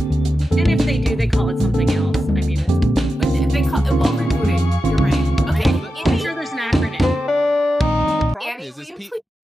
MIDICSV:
0, 0, Header, 1, 7, 480
1, 0, Start_track
1, 0, Key_signature, -2, "major"
1, 0, Tempo, 539568
1, 1186, Time_signature, 4, 2, 24, 8
1, 7419, End_track
2, 0, Start_track
2, 0, Title_t, "String section"
2, 0, Program_c, 0, 48
2, 3113, Note_on_c, 0, 85, 86
2, 3116, Note_on_c, 0, 77, 62
2, 3117, Note_on_c, 0, 68, 78
2, 5011, Note_off_c, 0, 85, 0
2, 5013, Note_off_c, 0, 68, 0
2, 5013, Note_off_c, 0, 77, 0
2, 5022, Note_on_c, 0, 69, 67
2, 5023, Note_on_c, 0, 79, 65
2, 5027, Note_on_c, 0, 86, 73
2, 6923, Note_off_c, 0, 69, 0
2, 6923, Note_off_c, 0, 79, 0
2, 6925, Note_off_c, 0, 86, 0
2, 7419, End_track
3, 0, Start_track
3, 0, Title_t, "Tenor saxophone"
3, 0, Program_c, 1, 66
3, 6241, Note_on_c, 1, 60, 80
3, 6457, Note_off_c, 1, 60, 0
3, 6477, Note_on_c, 1, 62, 93
3, 6946, Note_on_c, 1, 63, 94
3, 6960, Note_off_c, 1, 62, 0
3, 7419, Note_off_c, 1, 63, 0
3, 7419, End_track
4, 0, Start_track
4, 0, Title_t, "Tine electric piano"
4, 0, Program_c, 2, 4
4, 0, Note_on_c, 2, 50, 78
4, 0, Note_on_c, 2, 58, 64
4, 0, Note_on_c, 2, 60, 74
4, 0, Note_on_c, 2, 67, 93
4, 293, Note_off_c, 2, 50, 0
4, 293, Note_off_c, 2, 58, 0
4, 293, Note_off_c, 2, 60, 0
4, 293, Note_off_c, 2, 67, 0
4, 451, Note_on_c, 2, 50, 83
4, 455, Note_on_c, 2, 58, 66
4, 456, Note_on_c, 2, 60, 73
4, 456, Note_on_c, 2, 69, 77
4, 1038, Note_off_c, 2, 50, 0
4, 1040, Note_off_c, 2, 58, 0
4, 1041, Note_off_c, 2, 60, 0
4, 1041, Note_off_c, 2, 69, 0
4, 1182, Note_on_c, 2, 50, 71
4, 1183, Note_on_c, 2, 58, 68
4, 1185, Note_on_c, 2, 60, 70
4, 1185, Note_on_c, 2, 69, 89
4, 1474, Note_off_c, 2, 50, 0
4, 1475, Note_off_c, 2, 58, 0
4, 1475, Note_off_c, 2, 60, 0
4, 1476, Note_off_c, 2, 69, 0
4, 1546, Note_on_c, 2, 50, 86
4, 1546, Note_on_c, 2, 60, 70
4, 1549, Note_on_c, 2, 58, 77
4, 1550, Note_on_c, 2, 69, 86
4, 2221, Note_off_c, 2, 60, 0
4, 2222, Note_off_c, 2, 50, 0
4, 2223, Note_off_c, 2, 58, 0
4, 2223, Note_off_c, 2, 69, 0
4, 2392, Note_on_c, 2, 58, 69
4, 2394, Note_on_c, 2, 50, 77
4, 2395, Note_on_c, 2, 67, 86
4, 2397, Note_on_c, 2, 60, 77
4, 2862, Note_off_c, 2, 60, 0
4, 2870, Note_off_c, 2, 58, 0
4, 2870, Note_on_c, 2, 51, 92
4, 2871, Note_off_c, 2, 50, 0
4, 2872, Note_off_c, 2, 67, 0
4, 2873, Note_on_c, 2, 60, 79
4, 2873, Note_on_c, 2, 61, 84
4, 2874, Note_on_c, 2, 65, 100
4, 3351, Note_off_c, 2, 51, 0
4, 3352, Note_off_c, 2, 60, 0
4, 3352, Note_off_c, 2, 61, 0
4, 3353, Note_off_c, 2, 65, 0
4, 3475, Note_on_c, 2, 51, 89
4, 3476, Note_on_c, 2, 60, 76
4, 3479, Note_on_c, 2, 65, 99
4, 3480, Note_on_c, 2, 61, 74
4, 4146, Note_off_c, 2, 51, 0
4, 4147, Note_off_c, 2, 60, 0
4, 4148, Note_off_c, 2, 65, 0
4, 4149, Note_off_c, 2, 61, 0
4, 4304, Note_on_c, 2, 51, 72
4, 4304, Note_on_c, 2, 65, 87
4, 4305, Note_on_c, 2, 60, 72
4, 4305, Note_on_c, 2, 61, 72
4, 4885, Note_off_c, 2, 65, 0
4, 4886, Note_off_c, 2, 51, 0
4, 4886, Note_off_c, 2, 60, 0
4, 4886, Note_off_c, 2, 61, 0
4, 5024, Note_on_c, 2, 60, 88
4, 5024, Note_on_c, 2, 63, 79
4, 5025, Note_on_c, 2, 65, 84
4, 5104, Note_off_c, 2, 60, 0
4, 5104, Note_off_c, 2, 63, 0
4, 5104, Note_off_c, 2, 65, 0
4, 5387, Note_on_c, 2, 63, 90
4, 5391, Note_on_c, 2, 60, 93
4, 5391, Note_on_c, 2, 65, 86
4, 5463, Note_off_c, 2, 63, 0
4, 5466, Note_off_c, 2, 60, 0
4, 5466, Note_off_c, 2, 65, 0
4, 5983, Note_on_c, 2, 60, 90
4, 5983, Note_on_c, 2, 63, 82
4, 5984, Note_on_c, 2, 65, 82
4, 6062, Note_off_c, 2, 60, 0
4, 6063, Note_off_c, 2, 63, 0
4, 6063, Note_off_c, 2, 65, 0
4, 6225, Note_on_c, 2, 63, 83
4, 6227, Note_on_c, 2, 60, 91
4, 6229, Note_on_c, 2, 65, 82
4, 6303, Note_off_c, 2, 63, 0
4, 6305, Note_off_c, 2, 60, 0
4, 6306, Note_off_c, 2, 65, 0
4, 6947, Note_on_c, 2, 60, 52
4, 6948, Note_on_c, 2, 79, 61
4, 6949, Note_on_c, 2, 51, 62
4, 6950, Note_on_c, 2, 56, 53
4, 7419, Note_off_c, 2, 51, 0
4, 7419, Note_off_c, 2, 56, 0
4, 7419, Note_off_c, 2, 60, 0
4, 7419, Note_off_c, 2, 79, 0
4, 7419, End_track
5, 0, Start_track
5, 0, Title_t, "Fingered electric bass"
5, 0, Program_c, 3, 33
5, 91, Note_on_c, 3, 38, 80
5, 391, Note_off_c, 3, 38, 0
5, 453, Note_on_c, 3, 41, 86
5, 558, Note_off_c, 3, 41, 0
5, 578, Note_on_c, 3, 46, 75
5, 678, Note_off_c, 3, 46, 0
5, 689, Note_on_c, 3, 34, 87
5, 892, Note_off_c, 3, 34, 0
5, 1056, Note_on_c, 3, 34, 81
5, 1158, Note_off_c, 3, 34, 0
5, 1182, Note_on_c, 3, 34, 97
5, 1284, Note_off_c, 3, 34, 0
5, 1419, Note_on_c, 3, 34, 81
5, 1661, Note_on_c, 3, 43, 76
5, 1674, Note_off_c, 3, 34, 0
5, 1860, Note_off_c, 3, 43, 0
5, 2018, Note_on_c, 3, 38, 79
5, 2317, Note_off_c, 3, 38, 0
5, 2380, Note_on_c, 3, 41, 92
5, 2483, Note_off_c, 3, 41, 0
5, 2508, Note_on_c, 3, 46, 77
5, 2605, Note_off_c, 3, 46, 0
5, 2625, Note_on_c, 3, 34, 92
5, 2726, Note_off_c, 3, 34, 0
5, 2868, Note_on_c, 3, 37, 102
5, 3262, Note_off_c, 3, 37, 0
5, 3342, Note_on_c, 3, 37, 81
5, 3585, Note_on_c, 3, 46, 81
5, 3598, Note_off_c, 3, 37, 0
5, 3783, Note_off_c, 3, 46, 0
5, 3942, Note_on_c, 3, 41, 85
5, 4239, Note_off_c, 3, 41, 0
5, 4301, Note_on_c, 3, 32, 95
5, 4404, Note_off_c, 3, 32, 0
5, 4431, Note_on_c, 3, 49, 84
5, 4527, Note_off_c, 3, 49, 0
5, 4534, Note_on_c, 3, 37, 98
5, 4737, Note_off_c, 3, 37, 0
5, 4897, Note_on_c, 3, 39, 89
5, 4999, Note_off_c, 3, 39, 0
5, 5023, Note_on_c, 3, 41, 83
5, 5116, Note_off_c, 3, 41, 0
5, 5384, Note_on_c, 3, 41, 96
5, 5474, Note_off_c, 3, 41, 0
5, 5983, Note_on_c, 3, 41, 85
5, 6075, Note_off_c, 3, 41, 0
5, 6223, Note_on_c, 3, 41, 89
5, 6315, Note_off_c, 3, 41, 0
5, 6943, Note_on_c, 3, 34, 83
5, 7140, Note_off_c, 3, 34, 0
5, 7301, Note_on_c, 3, 34, 73
5, 7400, Note_off_c, 3, 34, 0
5, 7419, End_track
6, 0, Start_track
6, 0, Title_t, "Muted fingered electric bass strokes"
6, 7178, Note_on_c, 9, 29, 31
6, 7267, Note_off_c, 9, 29, 0
6, 7419, End_track
7, 0, Start_track
7, 0, Title_t, "Drums"
7, 107, Note_on_c, 9, 42, 41
7, 196, Note_off_c, 9, 42, 0
7, 223, Note_on_c, 9, 42, 78
7, 312, Note_off_c, 9, 42, 0
7, 347, Note_on_c, 9, 42, 37
7, 358, Note_on_c, 9, 38, 30
7, 436, Note_off_c, 9, 42, 0
7, 447, Note_off_c, 9, 38, 0
7, 463, Note_on_c, 9, 42, 58
7, 552, Note_off_c, 9, 42, 0
7, 582, Note_on_c, 9, 36, 68
7, 585, Note_on_c, 9, 63, 69
7, 671, Note_off_c, 9, 36, 0
7, 674, Note_off_c, 9, 63, 0
7, 698, Note_on_c, 9, 42, 82
7, 709, Note_on_c, 9, 38, 100
7, 787, Note_off_c, 9, 42, 0
7, 798, Note_off_c, 9, 38, 0
7, 827, Note_on_c, 9, 42, 38
7, 916, Note_off_c, 9, 42, 0
7, 943, Note_on_c, 9, 36, 80
7, 944, Note_on_c, 9, 42, 65
7, 946, Note_on_c, 9, 64, 67
7, 1032, Note_off_c, 9, 36, 0
7, 1033, Note_off_c, 9, 42, 0
7, 1035, Note_off_c, 9, 64, 0
7, 1070, Note_on_c, 9, 42, 33
7, 1159, Note_off_c, 9, 42, 0
7, 1184, Note_on_c, 9, 36, 101
7, 1186, Note_on_c, 9, 42, 81
7, 1273, Note_off_c, 9, 36, 0
7, 1275, Note_off_c, 9, 42, 0
7, 1425, Note_on_c, 9, 63, 66
7, 1426, Note_on_c, 9, 42, 63
7, 1514, Note_off_c, 9, 63, 0
7, 1515, Note_off_c, 9, 42, 0
7, 1548, Note_on_c, 9, 42, 37
7, 1637, Note_off_c, 9, 42, 0
7, 1666, Note_on_c, 9, 42, 79
7, 1677, Note_on_c, 9, 38, 101
7, 1755, Note_off_c, 9, 42, 0
7, 1766, Note_off_c, 9, 38, 0
7, 1906, Note_on_c, 9, 42, 54
7, 1907, Note_on_c, 9, 36, 83
7, 1914, Note_on_c, 9, 64, 74
7, 1994, Note_off_c, 9, 42, 0
7, 1996, Note_off_c, 9, 36, 0
7, 2003, Note_off_c, 9, 64, 0
7, 2035, Note_on_c, 9, 63, 62
7, 2124, Note_off_c, 9, 63, 0
7, 2151, Note_on_c, 9, 42, 79
7, 2240, Note_off_c, 9, 42, 0
7, 2273, Note_on_c, 9, 42, 40
7, 2284, Note_on_c, 9, 38, 36
7, 2362, Note_off_c, 9, 42, 0
7, 2373, Note_off_c, 9, 38, 0
7, 2392, Note_on_c, 9, 42, 62
7, 2481, Note_off_c, 9, 42, 0
7, 2512, Note_on_c, 9, 36, 69
7, 2512, Note_on_c, 9, 42, 32
7, 2515, Note_on_c, 9, 63, 59
7, 2601, Note_off_c, 9, 36, 0
7, 2601, Note_off_c, 9, 42, 0
7, 2604, Note_off_c, 9, 63, 0
7, 2631, Note_on_c, 9, 42, 69
7, 2641, Note_on_c, 9, 38, 101
7, 2720, Note_off_c, 9, 42, 0
7, 2730, Note_off_c, 9, 38, 0
7, 2755, Note_on_c, 9, 42, 37
7, 2844, Note_off_c, 9, 42, 0
7, 2871, Note_on_c, 9, 36, 96
7, 2874, Note_on_c, 9, 46, 82
7, 2874, Note_on_c, 9, 64, 61
7, 2960, Note_off_c, 9, 36, 0
7, 2963, Note_off_c, 9, 46, 0
7, 2963, Note_off_c, 9, 64, 0
7, 2996, Note_on_c, 9, 42, 32
7, 3085, Note_off_c, 9, 42, 0
7, 3111, Note_on_c, 9, 42, 80
7, 3200, Note_off_c, 9, 42, 0
7, 3231, Note_on_c, 9, 42, 36
7, 3320, Note_off_c, 9, 42, 0
7, 3348, Note_on_c, 9, 42, 51
7, 3357, Note_on_c, 9, 63, 51
7, 3437, Note_off_c, 9, 42, 0
7, 3446, Note_off_c, 9, 63, 0
7, 3473, Note_on_c, 9, 42, 35
7, 3562, Note_off_c, 9, 42, 0
7, 3592, Note_on_c, 9, 42, 81
7, 3602, Note_on_c, 9, 38, 110
7, 3681, Note_off_c, 9, 42, 0
7, 3691, Note_off_c, 9, 38, 0
7, 3712, Note_on_c, 9, 42, 37
7, 3801, Note_off_c, 9, 42, 0
7, 3829, Note_on_c, 9, 36, 82
7, 3829, Note_on_c, 9, 42, 58
7, 3834, Note_on_c, 9, 64, 63
7, 3918, Note_off_c, 9, 36, 0
7, 3918, Note_off_c, 9, 42, 0
7, 3923, Note_off_c, 9, 64, 0
7, 3955, Note_on_c, 9, 42, 37
7, 3956, Note_on_c, 9, 63, 62
7, 4044, Note_off_c, 9, 42, 0
7, 4045, Note_off_c, 9, 63, 0
7, 4070, Note_on_c, 9, 42, 75
7, 4159, Note_off_c, 9, 42, 0
7, 4193, Note_on_c, 9, 42, 43
7, 4282, Note_off_c, 9, 42, 0
7, 4312, Note_on_c, 9, 42, 55
7, 4401, Note_off_c, 9, 42, 0
7, 4431, Note_on_c, 9, 36, 73
7, 4435, Note_on_c, 9, 63, 55
7, 4520, Note_off_c, 9, 36, 0
7, 4524, Note_off_c, 9, 63, 0
7, 4548, Note_on_c, 9, 42, 83
7, 4559, Note_on_c, 9, 38, 102
7, 4637, Note_off_c, 9, 42, 0
7, 4648, Note_off_c, 9, 38, 0
7, 4671, Note_on_c, 9, 42, 45
7, 4760, Note_off_c, 9, 42, 0
7, 4785, Note_on_c, 9, 42, 62
7, 4786, Note_on_c, 9, 36, 89
7, 4790, Note_on_c, 9, 64, 67
7, 4874, Note_off_c, 9, 42, 0
7, 4875, Note_off_c, 9, 36, 0
7, 4879, Note_off_c, 9, 64, 0
7, 4908, Note_on_c, 9, 42, 38
7, 4997, Note_off_c, 9, 42, 0
7, 5026, Note_on_c, 9, 36, 92
7, 5026, Note_on_c, 9, 64, 87
7, 5033, Note_on_c, 9, 38, 87
7, 5115, Note_off_c, 9, 36, 0
7, 5115, Note_off_c, 9, 64, 0
7, 5122, Note_off_c, 9, 38, 0
7, 5387, Note_on_c, 9, 36, 89
7, 5391, Note_on_c, 9, 64, 97
7, 5398, Note_on_c, 9, 38, 88
7, 5476, Note_off_c, 9, 36, 0
7, 5480, Note_off_c, 9, 64, 0
7, 5487, Note_off_c, 9, 38, 0
7, 5985, Note_on_c, 9, 36, 83
7, 5990, Note_on_c, 9, 64, 100
7, 5995, Note_on_c, 9, 38, 88
7, 6073, Note_off_c, 9, 36, 0
7, 6079, Note_off_c, 9, 64, 0
7, 6084, Note_off_c, 9, 38, 0
7, 6225, Note_on_c, 9, 36, 86
7, 6229, Note_on_c, 9, 64, 92
7, 6237, Note_on_c, 9, 38, 85
7, 6314, Note_off_c, 9, 36, 0
7, 6318, Note_off_c, 9, 64, 0
7, 6326, Note_off_c, 9, 38, 0
7, 6944, Note_on_c, 9, 36, 102
7, 6946, Note_on_c, 9, 49, 92
7, 7033, Note_off_c, 9, 36, 0
7, 7035, Note_off_c, 9, 49, 0
7, 7185, Note_on_c, 9, 63, 51
7, 7189, Note_on_c, 9, 42, 47
7, 7199, Note_on_c, 9, 38, 25
7, 7274, Note_off_c, 9, 63, 0
7, 7277, Note_off_c, 9, 42, 0
7, 7288, Note_off_c, 9, 38, 0
7, 7305, Note_on_c, 9, 36, 58
7, 7394, Note_off_c, 9, 36, 0
7, 7419, End_track
0, 0, End_of_file